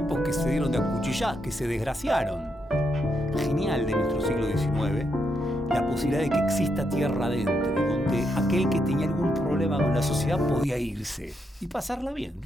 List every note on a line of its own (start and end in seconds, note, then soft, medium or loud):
0.00 0.75 G#2 soft
0.00 0.17 D3 soft
0.00 0.36 E3 soft
0.00 0.82 D4 soft
0.00 0.78 E4 soft
0.00 0.15 C#5 medium
0.15 0.50 D3 soft
0.15 0.79 B4 medium
0.36 0.71 E3 soft
0.57 0.79 D3 soft
0.75 2.67 A2 soft
0.75 2.67 G3 soft
0.75 2.68 C4 soft
0.75 2.68 E4 soft
0.75 2.41 A4 soft
2.07 2.72 E5 medium
2.71 4.49 D2 soft
2.71 3.93 D5 medium
3.03 3.52 A2 soft
3.33 3.60 A3 soft
3.33 3.61 D4 soft
3.33 3.61 F4 soft
3.63 3.91 A3 soft
3.92 4.20 A3 soft
3.92 4.21 D4 soft
3.92 4.21 F4 soft
3.92 4.23 C5 medium
4.23 4.54 A2 soft
4.23 5.72 A#4 medium
4.54 6.27 D2 soft
4.83 5.31 D3 soft
5.13 5.39 A#3 soft
5.13 5.40 C4 soft
5.13 5.40 F4 soft
5.40 5.70 A#3 soft
5.71 5.98 A#3 soft
5.71 5.98 C4 soft
5.71 5.98 F4 soft
5.71 6.30 F5 medium
6.02 6.31 D3 soft
6.31 8.03 G2 soft
6.31 7.49 E5 medium
6.60 7.08 D3 soft
6.91 7.17 A#3 soft
6.91 7.17 D4 soft
6.91 7.18 G4 soft
7.20 7.47 A#3 soft
7.47 7.74 A#3 soft
7.47 7.75 D4 soft
7.47 7.75 G4 soft
7.47 7.62 D5 medium
7.61 7.76 A#4 medium
7.76 8.06 D3 soft
7.76 9.23 C5 medium
8.06 9.76 C2 medium
8.36 8.83 G2 soft
8.64 8.91 C4 soft
8.64 8.91 E4 soft
8.64 8.91 G4 soft
8.93 9.20 C4 soft
9.22 9.48 C4 soft
9.22 9.49 E4 soft
9.22 9.49 G4 medium
9.51 9.80 G2 soft
9.79 10.64 D2 medium
9.79 10.64 D5 medium
10.10 10.57 A2 soft
10.38 10.64 A3 soft
10.38 10.64 D4 soft
10.38 10.64 F4 medium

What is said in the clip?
tipos que se dieron de acuchillar, que se desgraciaron. Genial de nuestro siglo XIX la posibilidad de que exista tierra adentro, donde aquel que tenía algún problema con la sociedad podía irse y pasarla bien.